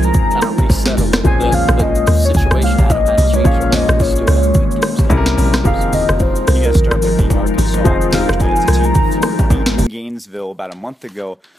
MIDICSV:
0, 0, Header, 1, 6, 480
1, 0, Start_track
1, 0, Key_signature, -4, "minor"
1, 0, Tempo, 550459
1, 1088, Time_signature, 4, 2, 24, 8
1, 8603, End_track
2, 0, Start_track
2, 0, Title_t, "Soft synth lead"
2, 0, Program_c, 0, 80
2, 37, Note_on_c, 0, 82, 106
2, 513, Note_off_c, 0, 82, 0
2, 1104, Note_on_c, 0, 80, 114
2, 1343, Note_on_c, 0, 77, 104
2, 1356, Note_off_c, 0, 80, 0
2, 1584, Note_on_c, 0, 75, 99
2, 1597, Note_off_c, 0, 77, 0
2, 1955, Note_off_c, 0, 75, 0
2, 1962, Note_on_c, 0, 73, 90
2, 2004, Note_off_c, 0, 73, 0
2, 2062, Note_on_c, 0, 80, 107
2, 2167, Note_off_c, 0, 80, 0
2, 2300, Note_on_c, 0, 77, 100
2, 2540, Note_on_c, 0, 75, 99
2, 2554, Note_off_c, 0, 77, 0
2, 2920, Note_on_c, 0, 73, 88
2, 2933, Note_off_c, 0, 75, 0
2, 3021, Note_on_c, 0, 77, 100
2, 3034, Note_off_c, 0, 73, 0
2, 3261, Note_on_c, 0, 75, 93
2, 3274, Note_off_c, 0, 77, 0
2, 3501, Note_on_c, 0, 73, 83
2, 3514, Note_off_c, 0, 75, 0
2, 4695, Note_off_c, 0, 73, 0
2, 4939, Note_on_c, 0, 77, 111
2, 5179, Note_on_c, 0, 75, 100
2, 5192, Note_off_c, 0, 77, 0
2, 5419, Note_on_c, 0, 72, 98
2, 5432, Note_off_c, 0, 75, 0
2, 5799, Note_on_c, 0, 70, 85
2, 5813, Note_off_c, 0, 72, 0
2, 6274, Note_off_c, 0, 70, 0
2, 6859, Note_on_c, 0, 75, 91
2, 7077, Note_off_c, 0, 75, 0
2, 7097, Note_on_c, 0, 77, 91
2, 7317, Note_off_c, 0, 77, 0
2, 7336, Note_on_c, 0, 80, 99
2, 7717, Note_on_c, 0, 82, 105
2, 7730, Note_off_c, 0, 80, 0
2, 8192, Note_off_c, 0, 82, 0
2, 8603, End_track
3, 0, Start_track
3, 0, Title_t, "Grand piano"
3, 0, Program_c, 1, 0
3, 0, Control_c, 1, 64, 127
3, 0, Note_on_c, 1, 53, 70
3, 0, Note_on_c, 1, 60, 63
3, 0, Note_on_c, 1, 63, 65
3, 0, Note_on_c, 1, 65, 64
3, 0, Note_on_c, 1, 68, 62
3, 0, Note_on_c, 1, 72, 76
3, 1050, Note_off_c, 1, 53, 0
3, 1052, Note_off_c, 1, 60, 0
3, 1054, Note_off_c, 1, 63, 0
3, 1056, Note_off_c, 1, 65, 0
3, 1057, Note_off_c, 1, 68, 0
3, 1059, Note_off_c, 1, 72, 0
3, 1081, Note_on_c, 1, 46, 71
3, 1085, Note_on_c, 1, 53, 67
3, 1089, Note_on_c, 1, 60, 53
3, 1094, Note_on_c, 1, 68, 65
3, 1099, Control_c, 1, 64, 0
3, 1099, Note_on_c, 1, 72, 76
3, 1147, Note_on_c, 1, 61, 67
3, 1155, Note_off_c, 1, 60, 0
3, 1272, Control_c, 1, 64, 127
3, 2970, Note_off_c, 1, 46, 0
3, 2972, Note_off_c, 1, 53, 0
3, 2976, Note_off_c, 1, 68, 0
3, 2979, Note_off_c, 1, 72, 0
3, 2996, Note_off_c, 1, 61, 0
3, 3000, Note_on_c, 1, 46, 70
3, 3004, Note_on_c, 1, 53, 63
3, 3009, Note_on_c, 1, 61, 65
3, 3014, Note_on_c, 1, 68, 64
3, 3018, Note_on_c, 1, 73, 77
3, 4415, Note_off_c, 1, 46, 0
3, 4417, Note_off_c, 1, 53, 0
3, 4420, Note_off_c, 1, 61, 0
3, 4422, Note_off_c, 1, 68, 0
3, 4425, Note_off_c, 1, 73, 0
3, 4444, Note_on_c, 1, 48, 83
3, 4446, Note_on_c, 1, 55, 76
3, 4448, Note_on_c, 1, 61, 79
3, 4451, Note_on_c, 1, 64, 79
3, 4453, Note_on_c, 1, 69, 74
3, 4459, Control_c, 1, 64, 0
3, 4510, Note_on_c, 1, 70, 94
3, 4516, Note_off_c, 1, 69, 0
3, 4615, Control_c, 1, 64, 127
3, 4920, Note_on_c, 1, 53, 73
3, 4923, Note_on_c, 1, 60, 65
3, 4924, Note_off_c, 1, 70, 0
3, 4926, Note_off_c, 1, 48, 0
3, 4927, Note_off_c, 1, 55, 0
3, 4927, Note_on_c, 1, 63, 63
3, 4928, Note_off_c, 1, 61, 0
3, 4930, Note_off_c, 1, 64, 0
3, 4930, Note_on_c, 1, 67, 63
3, 4934, Note_on_c, 1, 68, 65
3, 4937, Note_on_c, 1, 70, 75
3, 4939, Control_c, 1, 64, 0
3, 5095, Control_c, 1, 64, 127
3, 6809, Note_off_c, 1, 53, 0
3, 6811, Note_off_c, 1, 60, 0
3, 6813, Note_off_c, 1, 63, 0
3, 6815, Note_off_c, 1, 67, 0
3, 6816, Note_off_c, 1, 68, 0
3, 6818, Note_off_c, 1, 70, 0
3, 6840, Note_on_c, 1, 53, 68
3, 6844, Note_on_c, 1, 60, 64
3, 6848, Note_on_c, 1, 63, 64
3, 6852, Note_on_c, 1, 65, 65
3, 6856, Note_on_c, 1, 68, 64
3, 6859, Note_on_c, 1, 72, 78
3, 8603, Note_off_c, 1, 53, 0
3, 8603, Note_off_c, 1, 60, 0
3, 8603, Note_off_c, 1, 63, 0
3, 8603, Note_off_c, 1, 65, 0
3, 8603, Note_off_c, 1, 68, 0
3, 8603, Note_off_c, 1, 72, 0
3, 8603, End_track
4, 0, Start_track
4, 0, Title_t, "Ambient pad"
4, 0, Program_c, 2, 92
4, 0, Note_on_c, 2, 53, 83
4, 0, Note_on_c, 2, 56, 77
4, 0, Note_on_c, 2, 63, 76
4, 0, Note_on_c, 2, 65, 77
4, 0, Note_on_c, 2, 70, 89
4, 1053, Note_off_c, 2, 53, 0
4, 1053, Note_off_c, 2, 56, 0
4, 1053, Note_off_c, 2, 63, 0
4, 1053, Note_off_c, 2, 65, 0
4, 1053, Note_off_c, 2, 70, 0
4, 1089, Note_on_c, 2, 56, 82
4, 1089, Note_on_c, 2, 58, 75
4, 4415, Note_off_c, 2, 56, 0
4, 4894, Note_off_c, 2, 58, 0
4, 4927, Note_on_c, 2, 63, 77
4, 4928, Note_on_c, 2, 53, 80
4, 4928, Note_on_c, 2, 56, 80
4, 4928, Note_on_c, 2, 65, 75
4, 4928, Note_on_c, 2, 70, 92
4, 8603, Note_off_c, 2, 53, 0
4, 8603, Note_off_c, 2, 56, 0
4, 8603, Note_off_c, 2, 63, 0
4, 8603, Note_off_c, 2, 65, 0
4, 8603, Note_off_c, 2, 70, 0
4, 8603, End_track
5, 0, Start_track
5, 0, Title_t, "Log drum bass"
5, 0, Program_c, 3, 39
5, 0, Note_on_c, 3, 36, 98
5, 101, Note_off_c, 3, 36, 0
5, 608, Note_on_c, 3, 32, 97
5, 820, Note_off_c, 3, 32, 0
5, 848, Note_on_c, 3, 29, 93
5, 1060, Note_off_c, 3, 29, 0
5, 1088, Note_on_c, 3, 34, 114
5, 1423, Note_off_c, 3, 34, 0
5, 1469, Note_on_c, 3, 34, 98
5, 1769, Note_off_c, 3, 34, 0
5, 1809, Note_on_c, 3, 39, 101
5, 2021, Note_off_c, 3, 39, 0
5, 2047, Note_on_c, 3, 37, 98
5, 2170, Note_off_c, 3, 37, 0
5, 2188, Note_on_c, 3, 36, 91
5, 2400, Note_off_c, 3, 36, 0
5, 2428, Note_on_c, 3, 34, 98
5, 2729, Note_off_c, 3, 34, 0
5, 2769, Note_on_c, 3, 36, 98
5, 2981, Note_off_c, 3, 36, 0
5, 3009, Note_on_c, 3, 34, 107
5, 3343, Note_off_c, 3, 34, 0
5, 3388, Note_on_c, 3, 34, 96
5, 3689, Note_off_c, 3, 34, 0
5, 3729, Note_on_c, 3, 37, 97
5, 3941, Note_off_c, 3, 37, 0
5, 4448, Note_on_c, 3, 36, 106
5, 4660, Note_off_c, 3, 36, 0
5, 4689, Note_on_c, 3, 34, 93
5, 4901, Note_off_c, 3, 34, 0
5, 4928, Note_on_c, 3, 29, 109
5, 5263, Note_off_c, 3, 29, 0
5, 5309, Note_on_c, 3, 29, 89
5, 5609, Note_off_c, 3, 29, 0
5, 5649, Note_on_c, 3, 36, 105
5, 5860, Note_off_c, 3, 36, 0
5, 5887, Note_on_c, 3, 34, 99
5, 6011, Note_off_c, 3, 34, 0
5, 6030, Note_on_c, 3, 32, 87
5, 6241, Note_off_c, 3, 32, 0
5, 6268, Note_on_c, 3, 29, 90
5, 6569, Note_off_c, 3, 29, 0
5, 6609, Note_on_c, 3, 32, 91
5, 6821, Note_off_c, 3, 32, 0
5, 6849, Note_on_c, 3, 29, 118
5, 7184, Note_off_c, 3, 29, 0
5, 7228, Note_on_c, 3, 29, 99
5, 7529, Note_off_c, 3, 29, 0
5, 7568, Note_on_c, 3, 36, 93
5, 7780, Note_off_c, 3, 36, 0
5, 8287, Note_on_c, 3, 32, 102
5, 8500, Note_off_c, 3, 32, 0
5, 8529, Note_on_c, 3, 29, 95
5, 8603, Note_off_c, 3, 29, 0
5, 8603, End_track
6, 0, Start_track
6, 0, Title_t, "Drums"
6, 25, Note_on_c, 9, 82, 57
6, 112, Note_off_c, 9, 82, 0
6, 122, Note_on_c, 9, 82, 84
6, 127, Note_on_c, 9, 36, 126
6, 130, Note_on_c, 9, 64, 71
6, 210, Note_off_c, 9, 82, 0
6, 214, Note_off_c, 9, 36, 0
6, 217, Note_off_c, 9, 64, 0
6, 269, Note_on_c, 9, 82, 47
6, 357, Note_off_c, 9, 82, 0
6, 363, Note_on_c, 9, 46, 53
6, 363, Note_on_c, 9, 82, 94
6, 369, Note_on_c, 9, 37, 96
6, 371, Note_on_c, 9, 60, 52
6, 451, Note_off_c, 9, 46, 0
6, 451, Note_off_c, 9, 82, 0
6, 456, Note_off_c, 9, 37, 0
6, 458, Note_off_c, 9, 60, 0
6, 507, Note_on_c, 9, 82, 56
6, 508, Note_on_c, 9, 36, 91
6, 509, Note_on_c, 9, 61, 77
6, 594, Note_off_c, 9, 82, 0
6, 595, Note_off_c, 9, 36, 0
6, 596, Note_off_c, 9, 61, 0
6, 605, Note_on_c, 9, 60, 73
6, 608, Note_on_c, 9, 36, 101
6, 610, Note_on_c, 9, 82, 76
6, 692, Note_off_c, 9, 60, 0
6, 695, Note_off_c, 9, 36, 0
6, 697, Note_off_c, 9, 82, 0
6, 746, Note_on_c, 9, 38, 67
6, 751, Note_on_c, 9, 82, 51
6, 833, Note_off_c, 9, 38, 0
6, 838, Note_off_c, 9, 82, 0
6, 847, Note_on_c, 9, 61, 74
6, 854, Note_on_c, 9, 46, 49
6, 854, Note_on_c, 9, 82, 86
6, 934, Note_off_c, 9, 61, 0
6, 941, Note_off_c, 9, 46, 0
6, 941, Note_off_c, 9, 82, 0
6, 986, Note_on_c, 9, 82, 58
6, 987, Note_on_c, 9, 60, 63
6, 989, Note_on_c, 9, 37, 104
6, 989, Note_on_c, 9, 38, 73
6, 1074, Note_off_c, 9, 60, 0
6, 1074, Note_off_c, 9, 82, 0
6, 1076, Note_off_c, 9, 37, 0
6, 1076, Note_off_c, 9, 38, 0
6, 1088, Note_on_c, 9, 36, 120
6, 1088, Note_on_c, 9, 64, 77
6, 1088, Note_on_c, 9, 82, 74
6, 1175, Note_off_c, 9, 64, 0
6, 1175, Note_off_c, 9, 82, 0
6, 1176, Note_off_c, 9, 36, 0
6, 1227, Note_on_c, 9, 82, 60
6, 1314, Note_off_c, 9, 82, 0
6, 1327, Note_on_c, 9, 64, 88
6, 1329, Note_on_c, 9, 46, 51
6, 1329, Note_on_c, 9, 82, 85
6, 1415, Note_off_c, 9, 64, 0
6, 1416, Note_off_c, 9, 46, 0
6, 1416, Note_off_c, 9, 82, 0
6, 1466, Note_on_c, 9, 61, 75
6, 1470, Note_on_c, 9, 37, 105
6, 1470, Note_on_c, 9, 82, 55
6, 1553, Note_off_c, 9, 61, 0
6, 1557, Note_off_c, 9, 37, 0
6, 1558, Note_off_c, 9, 82, 0
6, 1564, Note_on_c, 9, 82, 68
6, 1566, Note_on_c, 9, 60, 73
6, 1567, Note_on_c, 9, 36, 102
6, 1651, Note_off_c, 9, 82, 0
6, 1654, Note_off_c, 9, 36, 0
6, 1654, Note_off_c, 9, 60, 0
6, 1703, Note_on_c, 9, 82, 62
6, 1790, Note_off_c, 9, 82, 0
6, 1806, Note_on_c, 9, 46, 60
6, 1806, Note_on_c, 9, 82, 98
6, 1809, Note_on_c, 9, 37, 92
6, 1894, Note_off_c, 9, 46, 0
6, 1894, Note_off_c, 9, 82, 0
6, 1896, Note_off_c, 9, 37, 0
6, 1945, Note_on_c, 9, 82, 58
6, 2032, Note_off_c, 9, 82, 0
6, 2043, Note_on_c, 9, 82, 80
6, 2047, Note_on_c, 9, 36, 127
6, 2049, Note_on_c, 9, 64, 69
6, 2130, Note_off_c, 9, 82, 0
6, 2134, Note_off_c, 9, 36, 0
6, 2136, Note_off_c, 9, 64, 0
6, 2189, Note_on_c, 9, 37, 96
6, 2190, Note_on_c, 9, 82, 46
6, 2276, Note_off_c, 9, 37, 0
6, 2277, Note_off_c, 9, 82, 0
6, 2284, Note_on_c, 9, 46, 53
6, 2284, Note_on_c, 9, 82, 91
6, 2291, Note_on_c, 9, 60, 50
6, 2371, Note_off_c, 9, 46, 0
6, 2371, Note_off_c, 9, 82, 0
6, 2379, Note_off_c, 9, 60, 0
6, 2428, Note_on_c, 9, 36, 96
6, 2428, Note_on_c, 9, 82, 55
6, 2429, Note_on_c, 9, 61, 80
6, 2515, Note_off_c, 9, 82, 0
6, 2516, Note_off_c, 9, 36, 0
6, 2517, Note_off_c, 9, 61, 0
6, 2527, Note_on_c, 9, 60, 75
6, 2528, Note_on_c, 9, 36, 100
6, 2530, Note_on_c, 9, 82, 77
6, 2615, Note_off_c, 9, 36, 0
6, 2615, Note_off_c, 9, 60, 0
6, 2617, Note_off_c, 9, 82, 0
6, 2671, Note_on_c, 9, 82, 52
6, 2758, Note_off_c, 9, 82, 0
6, 2768, Note_on_c, 9, 61, 76
6, 2775, Note_on_c, 9, 46, 49
6, 2775, Note_on_c, 9, 82, 85
6, 2855, Note_off_c, 9, 61, 0
6, 2862, Note_off_c, 9, 46, 0
6, 2862, Note_off_c, 9, 82, 0
6, 2907, Note_on_c, 9, 60, 64
6, 2908, Note_on_c, 9, 82, 60
6, 2995, Note_off_c, 9, 60, 0
6, 2995, Note_off_c, 9, 82, 0
6, 3009, Note_on_c, 9, 36, 112
6, 3009, Note_on_c, 9, 64, 74
6, 3010, Note_on_c, 9, 82, 75
6, 3096, Note_off_c, 9, 36, 0
6, 3096, Note_off_c, 9, 64, 0
6, 3097, Note_off_c, 9, 82, 0
6, 3149, Note_on_c, 9, 82, 59
6, 3236, Note_off_c, 9, 82, 0
6, 3247, Note_on_c, 9, 38, 73
6, 3248, Note_on_c, 9, 64, 85
6, 3251, Note_on_c, 9, 46, 52
6, 3251, Note_on_c, 9, 82, 85
6, 3335, Note_off_c, 9, 38, 0
6, 3335, Note_off_c, 9, 64, 0
6, 3338, Note_off_c, 9, 46, 0
6, 3338, Note_off_c, 9, 82, 0
6, 3386, Note_on_c, 9, 61, 77
6, 3392, Note_on_c, 9, 37, 105
6, 3393, Note_on_c, 9, 82, 57
6, 3473, Note_off_c, 9, 61, 0
6, 3479, Note_off_c, 9, 37, 0
6, 3480, Note_off_c, 9, 82, 0
6, 3485, Note_on_c, 9, 82, 67
6, 3487, Note_on_c, 9, 60, 71
6, 3488, Note_on_c, 9, 36, 107
6, 3573, Note_off_c, 9, 82, 0
6, 3574, Note_off_c, 9, 60, 0
6, 3575, Note_off_c, 9, 36, 0
6, 3625, Note_on_c, 9, 82, 64
6, 3712, Note_off_c, 9, 82, 0
6, 3727, Note_on_c, 9, 46, 58
6, 3727, Note_on_c, 9, 82, 97
6, 3729, Note_on_c, 9, 37, 92
6, 3814, Note_off_c, 9, 46, 0
6, 3814, Note_off_c, 9, 82, 0
6, 3817, Note_off_c, 9, 37, 0
6, 3864, Note_on_c, 9, 82, 59
6, 3952, Note_off_c, 9, 82, 0
6, 3962, Note_on_c, 9, 82, 78
6, 3967, Note_on_c, 9, 36, 123
6, 3971, Note_on_c, 9, 64, 71
6, 4049, Note_off_c, 9, 82, 0
6, 4054, Note_off_c, 9, 36, 0
6, 4058, Note_off_c, 9, 64, 0
6, 4109, Note_on_c, 9, 82, 46
6, 4196, Note_off_c, 9, 82, 0
6, 4204, Note_on_c, 9, 46, 54
6, 4204, Note_on_c, 9, 82, 93
6, 4209, Note_on_c, 9, 37, 104
6, 4211, Note_on_c, 9, 60, 53
6, 4291, Note_off_c, 9, 46, 0
6, 4291, Note_off_c, 9, 82, 0
6, 4296, Note_off_c, 9, 37, 0
6, 4298, Note_off_c, 9, 60, 0
6, 4347, Note_on_c, 9, 82, 55
6, 4348, Note_on_c, 9, 36, 99
6, 4349, Note_on_c, 9, 61, 82
6, 4434, Note_off_c, 9, 82, 0
6, 4435, Note_off_c, 9, 36, 0
6, 4436, Note_off_c, 9, 61, 0
6, 4446, Note_on_c, 9, 60, 75
6, 4448, Note_on_c, 9, 36, 101
6, 4451, Note_on_c, 9, 82, 74
6, 4533, Note_off_c, 9, 60, 0
6, 4535, Note_off_c, 9, 36, 0
6, 4538, Note_off_c, 9, 82, 0
6, 4587, Note_on_c, 9, 38, 69
6, 4591, Note_on_c, 9, 82, 52
6, 4674, Note_off_c, 9, 38, 0
6, 4679, Note_off_c, 9, 82, 0
6, 4688, Note_on_c, 9, 61, 77
6, 4694, Note_on_c, 9, 46, 48
6, 4694, Note_on_c, 9, 82, 85
6, 4776, Note_off_c, 9, 61, 0
6, 4782, Note_off_c, 9, 46, 0
6, 4782, Note_off_c, 9, 82, 0
6, 4827, Note_on_c, 9, 82, 61
6, 4828, Note_on_c, 9, 60, 64
6, 4829, Note_on_c, 9, 37, 103
6, 4829, Note_on_c, 9, 38, 75
6, 4914, Note_off_c, 9, 82, 0
6, 4915, Note_off_c, 9, 60, 0
6, 4916, Note_off_c, 9, 37, 0
6, 4916, Note_off_c, 9, 38, 0
6, 4928, Note_on_c, 9, 82, 74
6, 4929, Note_on_c, 9, 36, 118
6, 4929, Note_on_c, 9, 64, 74
6, 5015, Note_off_c, 9, 82, 0
6, 5016, Note_off_c, 9, 36, 0
6, 5016, Note_off_c, 9, 64, 0
6, 5067, Note_on_c, 9, 82, 59
6, 5154, Note_off_c, 9, 82, 0
6, 5169, Note_on_c, 9, 46, 51
6, 5169, Note_on_c, 9, 64, 88
6, 5169, Note_on_c, 9, 82, 85
6, 5257, Note_off_c, 9, 46, 0
6, 5257, Note_off_c, 9, 64, 0
6, 5257, Note_off_c, 9, 82, 0
6, 5308, Note_on_c, 9, 61, 77
6, 5310, Note_on_c, 9, 37, 102
6, 5310, Note_on_c, 9, 82, 57
6, 5395, Note_off_c, 9, 61, 0
6, 5397, Note_off_c, 9, 37, 0
6, 5398, Note_off_c, 9, 82, 0
6, 5403, Note_on_c, 9, 82, 66
6, 5407, Note_on_c, 9, 36, 100
6, 5408, Note_on_c, 9, 60, 76
6, 5490, Note_off_c, 9, 82, 0
6, 5494, Note_off_c, 9, 36, 0
6, 5495, Note_off_c, 9, 60, 0
6, 5543, Note_on_c, 9, 82, 61
6, 5630, Note_off_c, 9, 82, 0
6, 5646, Note_on_c, 9, 46, 59
6, 5646, Note_on_c, 9, 82, 94
6, 5648, Note_on_c, 9, 37, 91
6, 5733, Note_off_c, 9, 46, 0
6, 5733, Note_off_c, 9, 82, 0
6, 5736, Note_off_c, 9, 37, 0
6, 5784, Note_on_c, 9, 82, 58
6, 5872, Note_off_c, 9, 82, 0
6, 5882, Note_on_c, 9, 82, 82
6, 5887, Note_on_c, 9, 36, 120
6, 5889, Note_on_c, 9, 64, 70
6, 5969, Note_off_c, 9, 82, 0
6, 5974, Note_off_c, 9, 36, 0
6, 5977, Note_off_c, 9, 64, 0
6, 6028, Note_on_c, 9, 37, 100
6, 6029, Note_on_c, 9, 82, 48
6, 6116, Note_off_c, 9, 37, 0
6, 6116, Note_off_c, 9, 82, 0
6, 6123, Note_on_c, 9, 46, 54
6, 6123, Note_on_c, 9, 82, 93
6, 6131, Note_on_c, 9, 60, 53
6, 6211, Note_off_c, 9, 46, 0
6, 6211, Note_off_c, 9, 82, 0
6, 6218, Note_off_c, 9, 60, 0
6, 6267, Note_on_c, 9, 82, 54
6, 6268, Note_on_c, 9, 36, 93
6, 6269, Note_on_c, 9, 61, 80
6, 6354, Note_off_c, 9, 82, 0
6, 6355, Note_off_c, 9, 36, 0
6, 6356, Note_off_c, 9, 61, 0
6, 6367, Note_on_c, 9, 60, 74
6, 6368, Note_on_c, 9, 36, 102
6, 6370, Note_on_c, 9, 82, 79
6, 6454, Note_off_c, 9, 60, 0
6, 6455, Note_off_c, 9, 36, 0
6, 6457, Note_off_c, 9, 82, 0
6, 6511, Note_on_c, 9, 82, 53
6, 6598, Note_off_c, 9, 82, 0
6, 6610, Note_on_c, 9, 61, 74
6, 6614, Note_on_c, 9, 46, 50
6, 6614, Note_on_c, 9, 82, 84
6, 6697, Note_off_c, 9, 61, 0
6, 6702, Note_off_c, 9, 46, 0
6, 6702, Note_off_c, 9, 82, 0
6, 6747, Note_on_c, 9, 82, 60
6, 6748, Note_on_c, 9, 60, 64
6, 6834, Note_off_c, 9, 82, 0
6, 6835, Note_off_c, 9, 60, 0
6, 6849, Note_on_c, 9, 36, 116
6, 6849, Note_on_c, 9, 64, 77
6, 6849, Note_on_c, 9, 82, 72
6, 6936, Note_off_c, 9, 36, 0
6, 6936, Note_off_c, 9, 64, 0
6, 6936, Note_off_c, 9, 82, 0
6, 6988, Note_on_c, 9, 82, 59
6, 7075, Note_off_c, 9, 82, 0
6, 7086, Note_on_c, 9, 38, 70
6, 7089, Note_on_c, 9, 46, 50
6, 7089, Note_on_c, 9, 64, 85
6, 7089, Note_on_c, 9, 82, 87
6, 7173, Note_off_c, 9, 38, 0
6, 7176, Note_off_c, 9, 46, 0
6, 7176, Note_off_c, 9, 64, 0
6, 7176, Note_off_c, 9, 82, 0
6, 7228, Note_on_c, 9, 61, 78
6, 7231, Note_on_c, 9, 37, 104
6, 7231, Note_on_c, 9, 82, 57
6, 7315, Note_off_c, 9, 61, 0
6, 7318, Note_off_c, 9, 37, 0
6, 7318, Note_off_c, 9, 82, 0
6, 7324, Note_on_c, 9, 82, 67
6, 7327, Note_on_c, 9, 36, 100
6, 7328, Note_on_c, 9, 60, 78
6, 7412, Note_off_c, 9, 82, 0
6, 7414, Note_off_c, 9, 36, 0
6, 7415, Note_off_c, 9, 60, 0
6, 7464, Note_on_c, 9, 82, 63
6, 7551, Note_off_c, 9, 82, 0
6, 7567, Note_on_c, 9, 46, 57
6, 7567, Note_on_c, 9, 82, 97
6, 7570, Note_on_c, 9, 37, 92
6, 7654, Note_off_c, 9, 46, 0
6, 7654, Note_off_c, 9, 82, 0
6, 7657, Note_off_c, 9, 37, 0
6, 7705, Note_on_c, 9, 82, 57
6, 7792, Note_off_c, 9, 82, 0
6, 7803, Note_on_c, 9, 82, 81
6, 7807, Note_on_c, 9, 36, 127
6, 7811, Note_on_c, 9, 64, 69
6, 7890, Note_off_c, 9, 82, 0
6, 7894, Note_off_c, 9, 36, 0
6, 7898, Note_off_c, 9, 64, 0
6, 7949, Note_on_c, 9, 82, 49
6, 8037, Note_off_c, 9, 82, 0
6, 8043, Note_on_c, 9, 46, 55
6, 8043, Note_on_c, 9, 82, 96
6, 8048, Note_on_c, 9, 37, 99
6, 8052, Note_on_c, 9, 60, 52
6, 8130, Note_off_c, 9, 46, 0
6, 8130, Note_off_c, 9, 82, 0
6, 8135, Note_off_c, 9, 37, 0
6, 8139, Note_off_c, 9, 60, 0
6, 8187, Note_on_c, 9, 82, 56
6, 8188, Note_on_c, 9, 36, 95
6, 8190, Note_on_c, 9, 61, 82
6, 8274, Note_off_c, 9, 82, 0
6, 8275, Note_off_c, 9, 36, 0
6, 8277, Note_off_c, 9, 61, 0
6, 8287, Note_on_c, 9, 36, 100
6, 8287, Note_on_c, 9, 60, 78
6, 8289, Note_on_c, 9, 82, 78
6, 8374, Note_off_c, 9, 36, 0
6, 8375, Note_off_c, 9, 60, 0
6, 8376, Note_off_c, 9, 82, 0
6, 8425, Note_on_c, 9, 38, 68
6, 8429, Note_on_c, 9, 82, 53
6, 8512, Note_off_c, 9, 38, 0
6, 8516, Note_off_c, 9, 82, 0
6, 8529, Note_on_c, 9, 61, 78
6, 8534, Note_on_c, 9, 46, 52
6, 8534, Note_on_c, 9, 82, 85
6, 8603, Note_off_c, 9, 46, 0
6, 8603, Note_off_c, 9, 61, 0
6, 8603, Note_off_c, 9, 82, 0
6, 8603, End_track
0, 0, End_of_file